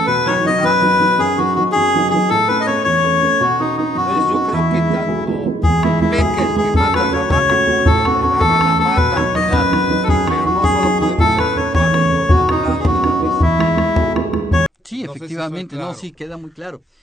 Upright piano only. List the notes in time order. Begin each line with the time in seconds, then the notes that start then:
0.07 B2
0.26 F#3 B3 D#4
0.45 F#3 B3 D#4
0.63 F#2
0.82 F#3 B3 D#4
1.00 F#3 B3 D#4
1.18 F#2
1.38 F#3 B3 D#4
1.57 F#3 B3 D#4
1.76 F#2
1.95 F#3 B3 D#4
2.13 F#3 B3 D#4
2.31 A2
2.49 A3 B3 C#4
2.68 A3 B3 C#4
2.86 E2
3.04 A3 B3 C#4
3.22 A3 B3 C#4
3.40 B2
3.59 B3 C#4 D#4
3.79 B3 C#4 D#4
3.95 F#2
4.15 B3 C#4 D#4
4.33 B3 C#4 D#4
4.53 E2
4.71 G#3 B3 E4
4.90 G#3 B3 E4
5.08 B1
5.28 G#3 B3 E4
5.46 G#3 B3 E4
5.64 E2
5.85 G#3 B3 E4
6.02 G#3 B3 E4
6.20 B1
6.39 G#3 B3 E4
6.56 G#3 B3 E4
6.74 F#2
6.94 A3 C#4 F#4
7.12 A3 C#4 F#4
7.31 C#2
7.50 A3 C#4 F#4
7.67 A3 C#4 F#4
7.86 A2
8.06 A3 B3 C#4
8.23 A3 B3 C#4
8.42 E2
8.61 A3 B3 C#4
8.80 A3 B3 C#4
8.97 B2
9.17 F#3 B3 D#4
9.35 F#3 B3 D#4
9.53 F#2
9.72 F#3 B3 D#4
9.90 F#3 B3 D#4
10.08 F#2
10.27 F#3 B3 D#4
10.45 F#3 B3 D#4
10.64 F#2
10.83 F#3 B3 D#4
11.02 F#3 B3 D#4
11.20 A2
11.38 A3 B3 C#4
11.57 A3 B3 C#4
11.75 E2
11.94 A3 B3 C#4
12.12 A3 B3 C#4
12.31 B2
12.50 B3 C#4 D#4
12.68 B3 C#4 D#4
12.85 F#2
13.04 B3 C#4 D#4
13.22 B3 C#4 D#4
13.40 E2
13.59 G#3 B3 E4
13.77 G#3 B3 E4
13.96 B1
14.15 G#3 B3 E4
14.33 G#3 B3 E4
14.51 E2